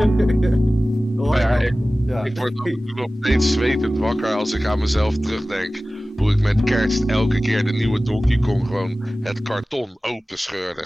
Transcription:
Already playing: A2
0.01 A1 A3 B3
0.06 C#4 F#4
1.25 B1
1.66 B1
3.25 A3 D4
3.30 D2 C#4 E4
3.35 F#4
4.54 C#2
4.95 D2
6.18 G#1
6.53 A2 A3
6.58 A1 B3 C4
6.63 C#4 F#4
7.82 B1
8.23 B1

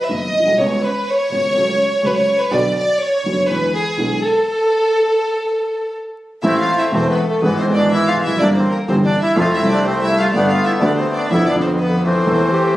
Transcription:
0.04 E5
0.09 F#1 F#2 D#3 F#3 B3 F#4 D#5
0.33 B1
0.39 A#1
0.46 B1
0.52 C2
0.57 C#2 C#3 G#3 B3 F4 C#5
0.83 B4
1.08 C#5
1.30 G#1 G#2 C#3 G#3 B3 F4
1.54 C#2 C#3 F#3 A3 F#4
2.03 C#2 C#3 F#3 A3 F#4 B4
2.17 C#5
2.40 B4
2.51 B1 B2 D3 F#3 B3 F#4 D5
2.77 D5
3.01 C#5
3.24 F#1 F#2 D3 F#3 B3 F#4
3.49 E2 D3 E3 G#3 B3 E4 B4
3.73 G#4
3.97 B1 B2 D3 G#3 B3 E4
4.22 A4
6.43 A1 A2 E3 A3 C4 E4 A4 E5
6.59 F4 F5
6.77 E4 E5
6.92 E1 E2 E3 A3 C4 A4 C5
7.09 B3 B4
7.26 A3 A4
7.41 G#1 G#2 E3 G#3 B3 G#4 B4
7.57 C4 C5
7.66 G#1 G#2 E3 G#3 B3 G#4
7.73 D5
7.77 D4
7.91 E4 E5
8.07 F4 F5
8.16 F1
8.22 E2 E5
8.26 F2 E4
8.35 F#2 D5
8.40 G1 G2 E3 A#3 C4 D4 G4
8.55 C4 C5
8.71 A#4
8.75 A#3
8.88 G1 G2 E3 A#3 C4 G4 C5
9.05 D4 D5
9.21 E4 E5
9.35 F2 F3 A3 C4 F4 A4 F5
9.40 A3
9.53 E4 E5
9.60 C2 C3 F3 A3 C4
9.64 A4 D5
9.71 D4
9.85 C4 C5
10.02 E4 E5
10.17 F4 F5
10.32 G1 G2 D3 A3 B3 G4 D5
10.36 A3 D4
10.47 F5
10.53 F4
10.63 E4 E5
10.80 D2 D3 A3 B3 G4 D5
10.84 D4
10.94 C5
10.99 C4
11.12 D4 D5
11.28 F2 D3 F3 B3 F4 E5
11.32 B3 E4
11.45 D5
11.49 D3 D4
11.54 F2 F3 B3 F4
11.61 C5
11.66 C4
11.78 B3 B4
12.03 E3 A3 C4 C5
12.27 E2 E3 A3 C4 A4
12.50 G4

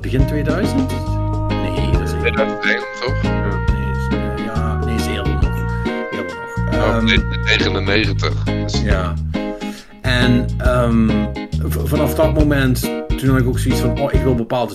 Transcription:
Already playing: G#1
0.02 closed hi-hat
0.19 A#1 D#4, kick, snare
0.49 snare
0.62 F#1 A#3 D#4 F#4 A#4, snare, high bongo, low bongo
0.78 snare
0.90 A#3 D#4 F#4 A#4
1.06 G#1, closed hi-hat
1.33 closed hi-hat, high bongo
1.49 G#3 C4 D#4 G#4 C5, closed hi-hat
1.76 C2 G#3 C4 D#4 G#4, closed hi-hat, high bongo
1.93 D#2 G#4, kick, cross-stick, closed hi-hat, high bongo
2.20 closed hi-hat
2.37 G#3 C4 D#4 G#4 C5, closed hi-hat
2.63 G#3 C4 D#4 G#4, closed hi-hat
2.80 C5, closed hi-hat
3.07 G#1, closed hi-hat
3.23 A#1 G#3 C4 D#4 G#4 A#4 C5, closed hi-hat, high bongo
3.51 closed hi-hat
3.68 C2, kick, cross-stick, closed hi-hat
3.94 closed hi-hat
4.11 G#3 C4 D#4 G#4 C5, closed hi-hat, high bongo, low bongo
4.37 G#3 C4 D#4 G#4, closed hi-hat
4.55 D#2 F#4, closed hi-hat
4.82 closed hi-hat, high bongo
4.98 A#3 D#4 F#4 A#4, closed hi-hat
5.25 C#2 A#3 D#4 F#4 A#4, closed hi-hat, high bongo
5.42 A#1 A#4, kick, cross-stick, closed hi-hat, high bongo
5.69 closed hi-hat
5.85 A#3 D#4 F#4 A#4 C5, closed hi-hat
6.13 A#3 D#4 F#4 A#4, closed hi-hat
6.29 A#4, closed hi-hat
6.56 A#1, closed hi-hat
6.72 G#1 A#3 D#4 F#4 A#4, cross-stick, closed hi-hat, high bongo
7.00 closed hi-hat
7.16 A#1, kick, cross-stick, closed hi-hat
7.43 closed hi-hat
7.59 F#1 A#3 D#4 F#4 A#4, closed hi-hat, high bongo, low bongo
7.86 A#3 D#4 F#4 A#4, closed hi-hat
8.04 G#1, closed hi-hat
8.30 closed hi-hat, high bongo
8.46 G#3 C4 D#4 G#4 C5, closed hi-hat
8.73 C2 G#3 C4 D#4 G#4, closed hi-hat, high bongo
8.90 D#2, kick, cross-stick, closed hi-hat, high bongo
9.17 closed hi-hat
9.34 G#3 C4 D#4 G#4 C5, closed hi-hat
9.61 G#3 C4 D#4 G#4, closed hi-hat
9.77 closed hi-hat
10.04 G#1, closed hi-hat
10.21 A#1 G#3 C4 D#4 G#4 C5, closed hi-hat, high bongo
10.49 closed hi-hat
10.65 C2, kick, cross-stick, closed hi-hat
10.91 closed hi-hat
11.08 G#3 C4 D#4 G#4 C5, closed hi-hat, high bongo, low bongo
11.35 G#3 C4 D#4 G#4 C5, closed hi-hat
11.52 D#2, closed hi-hat
11.79 closed hi-hat, high bongo
11.95 A#3 D#4 F#4 A#4, closed hi-hat
12.22 C2 A#3 D#4 F#4 A#4, closed hi-hat, high bongo
12.39 A#1, kick, cross-stick, closed hi-hat, high bongo
12.66 closed hi-hat
12.83 A#3 D#4 F#4 A#4, closed hi-hat
13.10 A#3 D#4 F#4 A#4, kick, closed hi-hat
13.26 A#1, closed hi-hat
13.53 G#1, closed hi-hat
13.70 A#1 A#3 D#4 F#4 A#4, cross-stick, closed hi-hat, high bongo
13.97 A#3 D#4 F#4 A#4, closed hi-hat
14.13 D#2 D#4, kick, snare

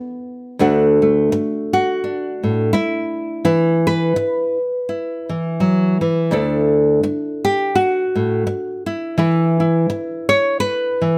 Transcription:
Already playing: B3 E4
0.59 D2 A3 D4 F#4
1.02 A3
1.32 muted nylon-string guitar stroke
1.73 F#4
2.04 D4
2.43 A2
2.73 E4, muted nylon-string guitar stroke
3.45 E3 E4
3.87 B4
4.16 muted nylon-string guitar stroke
4.89 E4
5.29 E3
5.60 F#3
6.01 E3
6.31 D2 D4 E4 A4
7.03 muted nylon-string guitar stroke
7.45 G4
7.75 F#4
8.15 A2
8.47 muted nylon-string guitar stroke
8.86 E4
9.18 E3 E4 B4
9.60 E4
9.90 muted nylon-string guitar stroke
10.29 C#5
10.60 B4
11.01 E3

